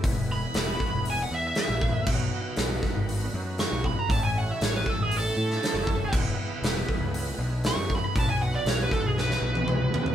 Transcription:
<<
  \new Staff \with { instrumentName = "Lead electric guitar" } { \time 4/4 \key e \major \tempo 4 = 118 r8 b''4. gis''16 fis''16 e''16 e''16 e''4 | r2. cis'''8 b''16 ais''16 | a''16 gis''16 fis''16 e''16 cis''16 b'16 a'16 gis'16 a'2 | r2. cis'''8 b''16 b''16 |
a''16 gis''16 fis''16 d''16 cis''16 b'16 a'16 gis'16 b'2 | }
  \new Staff \with { instrumentName = "Tonewheel organ" } { \time 4/4 \key e \major <b e' gis' b'>1 | <b dis' fis' b'>1 | <cis' e' a' cis''>1 | <b e' gis' b'>1 |
<b dis' fis' b'>1 | }
  \new Staff \with { instrumentName = "Picked electric bass" } { \clef bass \time 4/4 \key e \major e,,4 e,,8 r16 e,,8. e,8 r16 ais,,8. | b,,8 r8 b,,8 r16 gis,,8. fis,8. b,,8 r16 | a,,4 a,,8 r16 a,,8. a,8 r16 fis,,8. | e,,8 r8 e,,8 r16 cis,8. b,,8. fis,8 r16 |
b,,4 b,,8 r16 b,,8. b,,8 cis,8 dis,8 | }
  \new DrumStaff \with { instrumentName = "Drums" } \drummode { \time 4/4 <hho bd>4 <hho sn>8 bd8 hho4 <hho sn>8 bd8 | <cymc bd>4 <hho sn>8 <bd sn>8 hho4 <hho sn>8 bd8 | <hho bd>4 <hho sn>8 bd8 hho8. sn16 <hho sn>8 bd8 | <cymc bd>4 <hho sn>8 bd8 hho4 <hho sn>8 bd8 |
<hho bd>4 <hho sn>8 <bd sn>8 sn16 sn8 tommh16 toml8 tomfh16 tomfh16 | }
>>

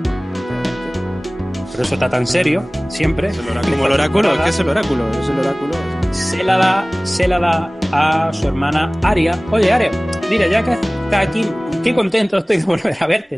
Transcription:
<<
  \new Staff \with { instrumentName = "Trumpet" } { \time 5/4 \key e \major \tempo 4 = 100 fis'8 b'4. r2. | r4 gis'8. gis'16 b'8. ais'16 gis'4. fis'8 | e'8 ais'4. r2. | r4 cis''8. cis''16 dis''8. cis''16 b'4. r8 | }
  \new Staff \with { instrumentName = "Grand piano" } { \time 5/4 \key e \major fis'4 e'8 fis'8 fis'8 e'4 e'8 fis'8 e'8 | fis'4 e'8 fis'8 fis'8 e'4 e'8 fis'8 e'8 | fis'4 e'8 fis'8 fis'8 e'4 e'8 fis'8 e'8 | fis'4 e'8 fis'8 fis'8 e'4 e'8 fis'8 e'8 | }
  \new Staff \with { instrumentName = "Trombone" } { \time 5/4 \key e \major r1 r4 | r1 r4 | r1 r4 | e'1~ e'4 | }
  \new Staff \with { instrumentName = "Analog synth pad" } { \time 5/4 \key e \major <fis b e' gis'>1~ <fis b e' gis'>4 | <fis b e' gis'>1~ <fis b e' gis'>4 | <fis b e' gis'>1~ <fis b e' gis'>4 | <fis b e' gis'>1~ <fis b e' gis'>4 | }
  \new Staff \with { instrumentName = "Picked electric bass" } { \clef bass \time 5/4 \key e \major fis,8. b,8 r16 fis,8 r16 fis,8 r16 fis,8 r16 b,8. cis,16 r16 | e,8. e,8. e,8 r16 e,8. cis,8. e8 r16 e,8 | fis,8. b,8 r16 fis,8 r16 fis,8 r16 fis,8 gis,8 fis,8 e,8 | e,8. e,8. e,8 r16 e,8. cis,8. e8 r16 e8 | }
  \new DrumStaff \with { instrumentName = "Drums" } \drummode { \time 5/4 <hh bd>8 <hh sn>8 <hh sn>8 hh8 hh8 hh8 <hh sn>8 hh8 hh8 hh8 | <hh bd>8 <hh sn>8 <hh sn>8 hh8 hh8 hh8 <hh sn>8 hh8 hh8 <hh sn>8 | <hh bd>8 hh8 <hh sn>8 <hh sn>8 <hh bd>8 hh8 <hh sn>8 hh8 <hh bd>8 hh8 | <hh bd>8 hh8 <hh sn>8 hh8 <hh sn>8 hh8 <hh sn>8 hh8 hh8 hh8 | }
>>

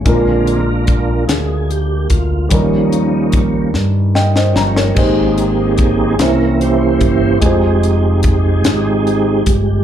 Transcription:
<<
  \new Staff \with { instrumentName = "Upright piano" } { \time 6/8 \key ees \mixolydian \tempo 4. = 49 << { r2. | r2 <ees'' g''>16 <c'' ees''>16 bes''16 <bes' des''>16~ | <bes' des''>16 r2 r8. | r2. | } \\ { <aes d' f' bes'>2. | <g des' ees' bes'>2. | <aes ees' g' c''>4. <bes des' e' c''>4. | <aes ees' f' c''>2. | } >> }
  \new Staff \with { instrumentName = "Upright piano" } { \clef bass \time 6/8 \key ees \mixolydian bes,4. r4. | ees4. r4. | aes,4. c4. | r2. | }
  \new Staff \with { instrumentName = "Tonewheel organ" } { \time 6/8 \key ees \mixolydian << { bes'4. aes'8 g'8 f'8 | ees'4 r2 | aes'4. bes'8 c''4 | aes'2~ aes'8 r8 | } \\ { <d' f'>4. r4. | bes4. r4. | ees'4. <des' e'>8 <e' g'>4 | c'2~ c'8 r8 | } >> }
  \new Staff \with { instrumentName = "Tonewheel organ" } { \time 6/8 \key ees \mixolydian <d aes c'>8 r2 r8 | <f g des'>4. r4 <f g des'>8 | <bes c' g'>4. <e bes>4. | <aes ees' g'>2. | }
  \new Staff \with { instrumentName = "Fingered electric bass" } { \clef bass \time 6/8 \key ees \mixolydian bes,,4. d,4 d,8 | ees,4. g,4 g,,8 | aes,,4. c,4 g,,8 | f,,4. aes,,4 g,,8 | }
  \new DrumStaff \with { instrumentName = "Drums" } \drummode { \time 6/8 <hh bd>8 hh8 <hh bd>8 <hh sn>8 hh8 <hh bd>8 | <hh bd>8 hh8 <hh bd>8 sn8 sn16 sn16 sn16 sn16 | <cymc bd>8 hh8 <hh bd>8 <hh sn>8 hh8 <hh bd>8 | <hh bd>8 hh8 <hh bd>8 <hh sn>8 hh8 <hh bd>8 | }
>>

